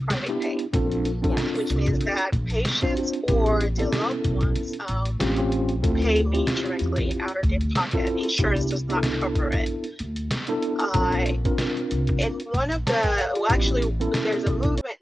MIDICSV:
0, 0, Header, 1, 4, 480
1, 0, Start_track
1, 0, Tempo, 638298
1, 554, Time_signature, 4, 2, 24, 8
1, 11139, End_track
2, 0, Start_track
2, 0, Title_t, "Tine electric piano"
2, 0, Program_c, 0, 4
2, 209, Note_on_c, 0, 59, 78
2, 215, Note_on_c, 0, 62, 75
2, 217, Note_on_c, 0, 64, 77
2, 219, Note_on_c, 0, 67, 81
2, 475, Note_off_c, 0, 59, 0
2, 478, Note_off_c, 0, 62, 0
2, 479, Note_off_c, 0, 64, 0
2, 480, Note_off_c, 0, 67, 0
2, 549, Note_on_c, 0, 60, 79
2, 552, Note_on_c, 0, 62, 67
2, 557, Note_on_c, 0, 65, 73
2, 558, Note_on_c, 0, 69, 82
2, 825, Note_off_c, 0, 60, 0
2, 826, Note_off_c, 0, 62, 0
2, 829, Note_off_c, 0, 65, 0
2, 829, Note_off_c, 0, 69, 0
2, 920, Note_on_c, 0, 60, 75
2, 926, Note_on_c, 0, 62, 74
2, 927, Note_on_c, 0, 65, 72
2, 932, Note_on_c, 0, 69, 82
2, 1643, Note_off_c, 0, 60, 0
2, 1646, Note_off_c, 0, 62, 0
2, 1646, Note_off_c, 0, 65, 0
2, 1649, Note_off_c, 0, 69, 0
2, 2120, Note_on_c, 0, 60, 75
2, 2124, Note_on_c, 0, 62, 75
2, 2128, Note_on_c, 0, 65, 67
2, 2131, Note_on_c, 0, 72, 84
2, 2390, Note_off_c, 0, 60, 0
2, 2392, Note_off_c, 0, 62, 0
2, 2395, Note_off_c, 0, 65, 0
2, 2396, Note_off_c, 0, 72, 0
2, 2464, Note_on_c, 0, 59, 84
2, 2465, Note_on_c, 0, 61, 70
2, 2466, Note_on_c, 0, 64, 69
2, 2471, Note_on_c, 0, 67, 91
2, 2742, Note_off_c, 0, 59, 0
2, 2743, Note_off_c, 0, 61, 0
2, 2743, Note_off_c, 0, 64, 0
2, 2746, Note_off_c, 0, 67, 0
2, 2842, Note_on_c, 0, 59, 81
2, 2842, Note_on_c, 0, 60, 56
2, 2844, Note_on_c, 0, 64, 67
2, 2850, Note_on_c, 0, 69, 79
2, 2889, Note_off_c, 0, 60, 0
2, 2895, Note_on_c, 0, 61, 69
2, 3564, Note_off_c, 0, 59, 0
2, 3565, Note_off_c, 0, 64, 0
2, 3568, Note_off_c, 0, 69, 0
2, 3590, Note_off_c, 0, 61, 0
2, 3908, Note_on_c, 0, 60, 82
2, 3909, Note_on_c, 0, 61, 80
2, 3913, Note_on_c, 0, 65, 86
2, 3917, Note_on_c, 0, 67, 89
2, 4021, Note_off_c, 0, 60, 0
2, 4021, Note_off_c, 0, 61, 0
2, 4023, Note_off_c, 0, 65, 0
2, 4026, Note_off_c, 0, 67, 0
2, 4040, Note_on_c, 0, 60, 82
2, 4041, Note_on_c, 0, 61, 76
2, 4046, Note_on_c, 0, 65, 78
2, 4049, Note_on_c, 0, 67, 82
2, 4310, Note_off_c, 0, 60, 0
2, 4311, Note_off_c, 0, 61, 0
2, 4314, Note_off_c, 0, 65, 0
2, 4315, Note_off_c, 0, 67, 0
2, 4383, Note_on_c, 0, 60, 84
2, 4383, Note_on_c, 0, 64, 66
2, 4387, Note_on_c, 0, 65, 68
2, 4388, Note_on_c, 0, 69, 79
2, 4662, Note_off_c, 0, 60, 0
2, 4662, Note_off_c, 0, 64, 0
2, 4664, Note_off_c, 0, 65, 0
2, 4664, Note_off_c, 0, 69, 0
2, 4759, Note_on_c, 0, 60, 78
2, 4761, Note_on_c, 0, 64, 72
2, 4765, Note_on_c, 0, 65, 73
2, 4768, Note_on_c, 0, 67, 85
2, 5482, Note_off_c, 0, 60, 0
2, 5483, Note_off_c, 0, 64, 0
2, 5485, Note_off_c, 0, 65, 0
2, 5487, Note_off_c, 0, 67, 0
2, 5967, Note_on_c, 0, 60, 82
2, 5970, Note_on_c, 0, 64, 76
2, 5972, Note_on_c, 0, 65, 74
2, 5975, Note_on_c, 0, 69, 93
2, 6234, Note_off_c, 0, 60, 0
2, 6236, Note_off_c, 0, 64, 0
2, 6237, Note_off_c, 0, 65, 0
2, 6238, Note_off_c, 0, 69, 0
2, 6314, Note_on_c, 0, 59, 72
2, 6316, Note_on_c, 0, 62, 73
2, 6320, Note_on_c, 0, 64, 71
2, 6321, Note_on_c, 0, 67, 82
2, 6587, Note_off_c, 0, 59, 0
2, 6588, Note_off_c, 0, 62, 0
2, 6590, Note_off_c, 0, 64, 0
2, 6591, Note_off_c, 0, 67, 0
2, 6688, Note_on_c, 0, 59, 77
2, 6690, Note_on_c, 0, 62, 68
2, 6696, Note_on_c, 0, 64, 75
2, 6698, Note_on_c, 0, 67, 64
2, 6736, Note_off_c, 0, 67, 0
2, 6744, Note_on_c, 0, 69, 79
2, 7407, Note_off_c, 0, 59, 0
2, 7408, Note_off_c, 0, 62, 0
2, 7411, Note_off_c, 0, 64, 0
2, 7435, Note_off_c, 0, 69, 0
2, 7883, Note_on_c, 0, 59, 78
2, 7886, Note_on_c, 0, 62, 77
2, 7888, Note_on_c, 0, 64, 73
2, 7891, Note_on_c, 0, 69, 95
2, 8152, Note_off_c, 0, 59, 0
2, 8153, Note_off_c, 0, 62, 0
2, 8155, Note_off_c, 0, 64, 0
2, 8156, Note_off_c, 0, 69, 0
2, 8228, Note_on_c, 0, 60, 74
2, 8231, Note_on_c, 0, 62, 72
2, 8234, Note_on_c, 0, 65, 76
2, 8237, Note_on_c, 0, 69, 87
2, 8504, Note_off_c, 0, 60, 0
2, 8506, Note_off_c, 0, 62, 0
2, 8507, Note_off_c, 0, 65, 0
2, 8509, Note_off_c, 0, 69, 0
2, 8610, Note_on_c, 0, 60, 79
2, 8614, Note_on_c, 0, 62, 69
2, 8615, Note_on_c, 0, 65, 68
2, 8619, Note_on_c, 0, 70, 89
2, 9328, Note_off_c, 0, 60, 0
2, 9330, Note_off_c, 0, 62, 0
2, 9330, Note_off_c, 0, 65, 0
2, 9332, Note_off_c, 0, 70, 0
2, 9675, Note_on_c, 0, 81, 62
2, 9677, Note_on_c, 0, 72, 54
2, 9805, Note_off_c, 0, 81, 0
2, 9806, Note_off_c, 0, 72, 0
2, 9807, Note_on_c, 0, 79, 73
2, 9810, Note_on_c, 0, 70, 57
2, 9907, Note_off_c, 0, 79, 0
2, 9908, Note_off_c, 0, 70, 0
2, 9910, Note_on_c, 0, 77, 65
2, 9914, Note_on_c, 0, 69, 53
2, 10043, Note_off_c, 0, 77, 0
2, 10044, Note_on_c, 0, 74, 58
2, 10045, Note_off_c, 0, 69, 0
2, 10048, Note_on_c, 0, 65, 50
2, 10144, Note_on_c, 0, 59, 77
2, 10147, Note_on_c, 0, 61, 75
2, 10149, Note_on_c, 0, 64, 77
2, 10156, Note_on_c, 0, 67, 87
2, 10275, Note_off_c, 0, 74, 0
2, 10278, Note_off_c, 0, 65, 0
2, 10422, Note_off_c, 0, 59, 0
2, 10424, Note_off_c, 0, 61, 0
2, 10425, Note_off_c, 0, 64, 0
2, 10428, Note_off_c, 0, 67, 0
2, 10526, Note_on_c, 0, 59, 79
2, 10531, Note_on_c, 0, 61, 73
2, 10534, Note_on_c, 0, 64, 80
2, 10535, Note_on_c, 0, 69, 88
2, 11111, Note_off_c, 0, 59, 0
2, 11111, Note_off_c, 0, 64, 0
2, 11114, Note_off_c, 0, 61, 0
2, 11115, Note_on_c, 0, 73, 60
2, 11116, Note_off_c, 0, 69, 0
2, 11139, Note_off_c, 0, 73, 0
2, 11139, End_track
3, 0, Start_track
3, 0, Title_t, "Upright bass"
3, 0, Program_c, 1, 32
3, 556, Note_on_c, 1, 34, 96
3, 971, Note_off_c, 1, 34, 0
3, 1278, Note_on_c, 1, 36, 86
3, 1484, Note_off_c, 1, 36, 0
3, 1752, Note_on_c, 1, 34, 90
3, 1961, Note_off_c, 1, 34, 0
3, 2471, Note_on_c, 1, 33, 98
3, 2888, Note_off_c, 1, 33, 0
3, 3195, Note_on_c, 1, 35, 79
3, 3402, Note_off_c, 1, 35, 0
3, 3676, Note_on_c, 1, 33, 89
3, 3883, Note_off_c, 1, 33, 0
3, 3914, Note_on_c, 1, 33, 90
3, 4394, Note_off_c, 1, 33, 0
3, 4394, Note_on_c, 1, 38, 92
3, 4810, Note_off_c, 1, 38, 0
3, 5121, Note_on_c, 1, 40, 82
3, 5326, Note_off_c, 1, 40, 0
3, 5589, Note_on_c, 1, 38, 82
3, 5799, Note_off_c, 1, 38, 0
3, 6313, Note_on_c, 1, 36, 84
3, 7141, Note_off_c, 1, 36, 0
3, 7522, Note_on_c, 1, 38, 79
3, 7726, Note_off_c, 1, 38, 0
3, 8234, Note_on_c, 1, 34, 103
3, 8650, Note_off_c, 1, 34, 0
3, 8959, Note_on_c, 1, 36, 79
3, 9165, Note_off_c, 1, 36, 0
3, 9429, Note_on_c, 1, 34, 84
3, 9639, Note_off_c, 1, 34, 0
3, 10154, Note_on_c, 1, 33, 93
3, 10570, Note_off_c, 1, 33, 0
3, 10879, Note_on_c, 1, 35, 76
3, 11085, Note_off_c, 1, 35, 0
3, 11139, End_track
4, 0, Start_track
4, 0, Title_t, "Drums"
4, 76, Note_on_c, 9, 38, 94
4, 82, Note_on_c, 9, 42, 83
4, 151, Note_off_c, 9, 38, 0
4, 157, Note_off_c, 9, 42, 0
4, 199, Note_on_c, 9, 42, 54
4, 274, Note_off_c, 9, 42, 0
4, 316, Note_on_c, 9, 42, 71
4, 392, Note_off_c, 9, 42, 0
4, 443, Note_on_c, 9, 42, 48
4, 518, Note_off_c, 9, 42, 0
4, 553, Note_on_c, 9, 36, 116
4, 553, Note_on_c, 9, 42, 89
4, 628, Note_off_c, 9, 36, 0
4, 628, Note_off_c, 9, 42, 0
4, 689, Note_on_c, 9, 42, 47
4, 764, Note_off_c, 9, 42, 0
4, 792, Note_on_c, 9, 42, 73
4, 867, Note_off_c, 9, 42, 0
4, 932, Note_on_c, 9, 42, 53
4, 933, Note_on_c, 9, 36, 88
4, 1008, Note_off_c, 9, 36, 0
4, 1008, Note_off_c, 9, 42, 0
4, 1031, Note_on_c, 9, 38, 120
4, 1037, Note_on_c, 9, 42, 93
4, 1106, Note_off_c, 9, 38, 0
4, 1112, Note_off_c, 9, 42, 0
4, 1170, Note_on_c, 9, 42, 40
4, 1245, Note_off_c, 9, 42, 0
4, 1278, Note_on_c, 9, 42, 74
4, 1353, Note_off_c, 9, 42, 0
4, 1401, Note_on_c, 9, 42, 52
4, 1411, Note_on_c, 9, 36, 94
4, 1476, Note_off_c, 9, 42, 0
4, 1486, Note_off_c, 9, 36, 0
4, 1509, Note_on_c, 9, 42, 74
4, 1584, Note_off_c, 9, 42, 0
4, 1641, Note_on_c, 9, 42, 50
4, 1716, Note_off_c, 9, 42, 0
4, 1748, Note_on_c, 9, 36, 84
4, 1753, Note_on_c, 9, 42, 61
4, 1824, Note_off_c, 9, 36, 0
4, 1828, Note_off_c, 9, 42, 0
4, 1879, Note_on_c, 9, 42, 54
4, 1955, Note_off_c, 9, 42, 0
4, 1992, Note_on_c, 9, 38, 100
4, 1998, Note_on_c, 9, 42, 84
4, 2067, Note_off_c, 9, 38, 0
4, 2073, Note_off_c, 9, 42, 0
4, 2112, Note_on_c, 9, 42, 57
4, 2125, Note_on_c, 9, 36, 74
4, 2188, Note_off_c, 9, 42, 0
4, 2200, Note_off_c, 9, 36, 0
4, 2232, Note_on_c, 9, 42, 67
4, 2308, Note_off_c, 9, 42, 0
4, 2357, Note_on_c, 9, 42, 55
4, 2432, Note_off_c, 9, 42, 0
4, 2467, Note_on_c, 9, 42, 92
4, 2469, Note_on_c, 9, 36, 113
4, 2542, Note_off_c, 9, 42, 0
4, 2545, Note_off_c, 9, 36, 0
4, 2602, Note_on_c, 9, 42, 51
4, 2677, Note_off_c, 9, 42, 0
4, 2712, Note_on_c, 9, 42, 77
4, 2787, Note_off_c, 9, 42, 0
4, 2852, Note_on_c, 9, 42, 56
4, 2927, Note_off_c, 9, 42, 0
4, 2952, Note_on_c, 9, 38, 112
4, 2958, Note_on_c, 9, 42, 83
4, 3027, Note_off_c, 9, 38, 0
4, 3033, Note_off_c, 9, 42, 0
4, 3091, Note_on_c, 9, 42, 39
4, 3166, Note_off_c, 9, 42, 0
4, 3192, Note_on_c, 9, 42, 75
4, 3193, Note_on_c, 9, 36, 86
4, 3267, Note_off_c, 9, 42, 0
4, 3268, Note_off_c, 9, 36, 0
4, 3314, Note_on_c, 9, 42, 50
4, 3329, Note_on_c, 9, 36, 90
4, 3389, Note_off_c, 9, 42, 0
4, 3405, Note_off_c, 9, 36, 0
4, 3425, Note_on_c, 9, 42, 76
4, 3500, Note_off_c, 9, 42, 0
4, 3560, Note_on_c, 9, 42, 47
4, 3635, Note_off_c, 9, 42, 0
4, 3670, Note_on_c, 9, 42, 59
4, 3745, Note_off_c, 9, 42, 0
4, 3801, Note_on_c, 9, 42, 56
4, 3876, Note_off_c, 9, 42, 0
4, 3912, Note_on_c, 9, 38, 96
4, 3918, Note_on_c, 9, 42, 85
4, 3987, Note_off_c, 9, 38, 0
4, 3993, Note_off_c, 9, 42, 0
4, 4034, Note_on_c, 9, 42, 56
4, 4110, Note_off_c, 9, 42, 0
4, 4151, Note_on_c, 9, 42, 66
4, 4226, Note_off_c, 9, 42, 0
4, 4277, Note_on_c, 9, 42, 52
4, 4352, Note_off_c, 9, 42, 0
4, 4390, Note_on_c, 9, 42, 96
4, 4392, Note_on_c, 9, 36, 116
4, 4465, Note_off_c, 9, 42, 0
4, 4467, Note_off_c, 9, 36, 0
4, 4525, Note_on_c, 9, 42, 46
4, 4601, Note_off_c, 9, 42, 0
4, 4632, Note_on_c, 9, 42, 70
4, 4708, Note_off_c, 9, 42, 0
4, 4772, Note_on_c, 9, 42, 53
4, 4847, Note_off_c, 9, 42, 0
4, 4866, Note_on_c, 9, 38, 113
4, 4872, Note_on_c, 9, 42, 87
4, 4941, Note_off_c, 9, 38, 0
4, 4947, Note_off_c, 9, 42, 0
4, 5006, Note_on_c, 9, 42, 42
4, 5081, Note_off_c, 9, 42, 0
4, 5108, Note_on_c, 9, 42, 71
4, 5183, Note_off_c, 9, 42, 0
4, 5236, Note_on_c, 9, 42, 55
4, 5249, Note_on_c, 9, 36, 91
4, 5311, Note_off_c, 9, 42, 0
4, 5325, Note_off_c, 9, 36, 0
4, 5346, Note_on_c, 9, 42, 85
4, 5421, Note_off_c, 9, 42, 0
4, 5476, Note_on_c, 9, 42, 50
4, 5552, Note_off_c, 9, 42, 0
4, 5589, Note_on_c, 9, 36, 92
4, 5592, Note_on_c, 9, 42, 63
4, 5664, Note_off_c, 9, 36, 0
4, 5667, Note_off_c, 9, 42, 0
4, 5722, Note_on_c, 9, 42, 51
4, 5797, Note_off_c, 9, 42, 0
4, 5831, Note_on_c, 9, 38, 97
4, 5837, Note_on_c, 9, 42, 82
4, 5907, Note_off_c, 9, 38, 0
4, 5912, Note_off_c, 9, 42, 0
4, 5951, Note_on_c, 9, 42, 58
4, 5965, Note_on_c, 9, 36, 89
4, 6026, Note_off_c, 9, 42, 0
4, 6040, Note_off_c, 9, 36, 0
4, 6068, Note_on_c, 9, 42, 68
4, 6143, Note_off_c, 9, 42, 0
4, 6193, Note_on_c, 9, 42, 49
4, 6268, Note_off_c, 9, 42, 0
4, 6302, Note_on_c, 9, 42, 88
4, 6310, Note_on_c, 9, 36, 119
4, 6377, Note_off_c, 9, 42, 0
4, 6385, Note_off_c, 9, 36, 0
4, 6442, Note_on_c, 9, 42, 46
4, 6517, Note_off_c, 9, 42, 0
4, 6549, Note_on_c, 9, 42, 79
4, 6624, Note_off_c, 9, 42, 0
4, 6694, Note_on_c, 9, 42, 55
4, 6769, Note_off_c, 9, 42, 0
4, 6791, Note_on_c, 9, 38, 115
4, 6798, Note_on_c, 9, 42, 92
4, 6867, Note_off_c, 9, 38, 0
4, 6873, Note_off_c, 9, 42, 0
4, 6930, Note_on_c, 9, 42, 41
4, 7005, Note_off_c, 9, 42, 0
4, 7035, Note_on_c, 9, 36, 82
4, 7036, Note_on_c, 9, 42, 74
4, 7111, Note_off_c, 9, 36, 0
4, 7111, Note_off_c, 9, 42, 0
4, 7160, Note_on_c, 9, 42, 51
4, 7173, Note_on_c, 9, 36, 89
4, 7236, Note_off_c, 9, 42, 0
4, 7248, Note_off_c, 9, 36, 0
4, 7267, Note_on_c, 9, 42, 74
4, 7342, Note_off_c, 9, 42, 0
4, 7399, Note_on_c, 9, 42, 48
4, 7474, Note_off_c, 9, 42, 0
4, 7514, Note_on_c, 9, 42, 60
4, 7589, Note_off_c, 9, 42, 0
4, 7642, Note_on_c, 9, 42, 51
4, 7718, Note_off_c, 9, 42, 0
4, 7752, Note_on_c, 9, 38, 92
4, 7757, Note_on_c, 9, 42, 85
4, 7827, Note_off_c, 9, 38, 0
4, 7832, Note_off_c, 9, 42, 0
4, 7873, Note_on_c, 9, 42, 59
4, 7948, Note_off_c, 9, 42, 0
4, 7990, Note_on_c, 9, 42, 67
4, 8066, Note_off_c, 9, 42, 0
4, 8118, Note_on_c, 9, 42, 52
4, 8193, Note_off_c, 9, 42, 0
4, 8226, Note_on_c, 9, 42, 96
4, 8231, Note_on_c, 9, 36, 110
4, 8301, Note_off_c, 9, 42, 0
4, 8306, Note_off_c, 9, 36, 0
4, 8365, Note_on_c, 9, 42, 47
4, 8440, Note_off_c, 9, 42, 0
4, 8466, Note_on_c, 9, 42, 76
4, 8542, Note_off_c, 9, 42, 0
4, 8611, Note_on_c, 9, 42, 55
4, 8612, Note_on_c, 9, 36, 96
4, 8686, Note_off_c, 9, 42, 0
4, 8687, Note_off_c, 9, 36, 0
4, 8710, Note_on_c, 9, 38, 124
4, 8716, Note_on_c, 9, 42, 93
4, 8785, Note_off_c, 9, 38, 0
4, 8791, Note_off_c, 9, 42, 0
4, 8850, Note_on_c, 9, 42, 41
4, 8925, Note_off_c, 9, 42, 0
4, 8954, Note_on_c, 9, 42, 72
4, 9029, Note_off_c, 9, 42, 0
4, 9078, Note_on_c, 9, 42, 50
4, 9090, Note_on_c, 9, 36, 92
4, 9153, Note_off_c, 9, 42, 0
4, 9165, Note_off_c, 9, 36, 0
4, 9186, Note_on_c, 9, 42, 81
4, 9261, Note_off_c, 9, 42, 0
4, 9322, Note_on_c, 9, 42, 52
4, 9397, Note_off_c, 9, 42, 0
4, 9428, Note_on_c, 9, 36, 90
4, 9432, Note_on_c, 9, 42, 67
4, 9503, Note_off_c, 9, 36, 0
4, 9507, Note_off_c, 9, 42, 0
4, 9564, Note_on_c, 9, 42, 51
4, 9639, Note_off_c, 9, 42, 0
4, 9676, Note_on_c, 9, 38, 99
4, 9682, Note_on_c, 9, 42, 90
4, 9752, Note_off_c, 9, 38, 0
4, 9757, Note_off_c, 9, 42, 0
4, 9799, Note_on_c, 9, 42, 55
4, 9806, Note_on_c, 9, 36, 76
4, 9874, Note_off_c, 9, 42, 0
4, 9881, Note_off_c, 9, 36, 0
4, 9913, Note_on_c, 9, 42, 65
4, 9988, Note_off_c, 9, 42, 0
4, 10042, Note_on_c, 9, 42, 49
4, 10117, Note_off_c, 9, 42, 0
4, 10149, Note_on_c, 9, 42, 90
4, 10152, Note_on_c, 9, 36, 120
4, 10224, Note_off_c, 9, 42, 0
4, 10227, Note_off_c, 9, 36, 0
4, 10287, Note_on_c, 9, 42, 46
4, 10362, Note_off_c, 9, 42, 0
4, 10393, Note_on_c, 9, 42, 79
4, 10469, Note_off_c, 9, 42, 0
4, 10535, Note_on_c, 9, 42, 53
4, 10610, Note_off_c, 9, 42, 0
4, 10633, Note_on_c, 9, 38, 114
4, 10639, Note_on_c, 9, 42, 95
4, 10708, Note_off_c, 9, 38, 0
4, 10714, Note_off_c, 9, 42, 0
4, 10772, Note_on_c, 9, 42, 42
4, 10847, Note_off_c, 9, 42, 0
4, 10877, Note_on_c, 9, 36, 91
4, 10879, Note_on_c, 9, 42, 72
4, 10952, Note_off_c, 9, 36, 0
4, 10954, Note_off_c, 9, 42, 0
4, 11001, Note_on_c, 9, 42, 53
4, 11013, Note_on_c, 9, 36, 94
4, 11076, Note_off_c, 9, 42, 0
4, 11088, Note_off_c, 9, 36, 0
4, 11111, Note_on_c, 9, 42, 81
4, 11139, Note_off_c, 9, 42, 0
4, 11139, End_track
0, 0, End_of_file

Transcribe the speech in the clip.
private pay. Yes. Which means that patients or their loved ones um, pay me directly out of their pocket. Insurance does not cover it. Uh, and one of the, well, actually, there's a movement